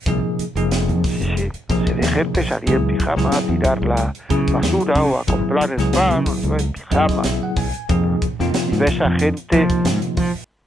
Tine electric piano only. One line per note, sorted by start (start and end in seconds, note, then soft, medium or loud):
0.06 0.43 C3 medium
0.06 0.43 F3 medium
0.06 0.43 A#3 medium
0.06 0.43 D#4 medium
0.06 0.44 G#4 medium
0.56 1.40 C3 medium
0.56 1.40 F3 medium
0.56 1.40 A#3 medium
0.56 1.40 D#4 medium
0.56 1.40 G#4 medium
1.69 2.42 C3 medium
1.69 2.42 F3 medium
1.69 2.43 A#3 medium
1.69 2.43 D#4 medium
1.69 2.43 G#4 medium
2.66 3.03 C#3 medium
2.66 3.03 F#3 medium
2.66 3.03 B3 medium
2.66 3.04 E4 medium
2.66 3.04 G#4 medium
3.16 4.00 C#3 medium
3.16 4.01 F#3 medium
3.16 4.01 B3 medium
3.16 4.01 E4 medium
3.16 4.01 G#4 medium
4.29 5.03 C#3 medium
4.29 5.03 F#3 medium
4.29 5.03 B3 medium
4.29 5.03 E4 medium
4.29 5.03 G#4 medium
5.27 5.64 C#3 medium
5.27 5.64 F#3 medium
5.27 5.65 B3 medium
5.27 5.65 E4 medium
5.27 5.65 G#4 medium
5.78 6.62 C#3 medium
5.78 6.62 F#3 medium
5.78 6.62 B3 medium
5.78 6.63 E4 medium
5.78 6.63 G#4 medium
6.91 7.64 C#3 medium
6.91 7.64 F#3 medium
6.91 7.64 B3 medium
6.91 7.65 E4 medium
6.91 7.65 G#4 medium
6.91 7.22 D#5 medium
7.24 7.40 E5 medium
7.43 7.56 F#5 medium
7.57 7.87 G#5 medium
7.89 8.25 C3 medium
7.89 8.26 F3 medium
7.89 8.26 A#3 medium
7.89 8.26 D#4 medium
7.89 8.26 G#4 medium
8.39 9.23 C3 medium
8.39 9.23 F3 medium
8.39 9.23 A#3 medium
8.39 9.24 D#4 medium
8.39 9.24 F4 medium
9.52 10.25 C3 medium
9.52 10.25 F3 medium
9.52 10.25 A#3 medium
9.52 10.25 D#4 medium
9.52 10.26 F4 medium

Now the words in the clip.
Sí, sí, se ve gente salir en pijama a tirar la basura o a comprar el pan, o en pijama. Y ves a gente